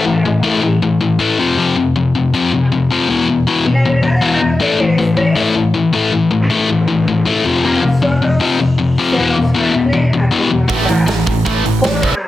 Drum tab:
HH |--------|--------|--------|--------|
SD |--------|--------|--------|--------|
BD |--------|--------|--------|--------|

HH |--------|--------|--------|oooo-ooo|
SD |--------|--------|--------|--o---o-|
BD |--------|--------|--------|o--oo--o|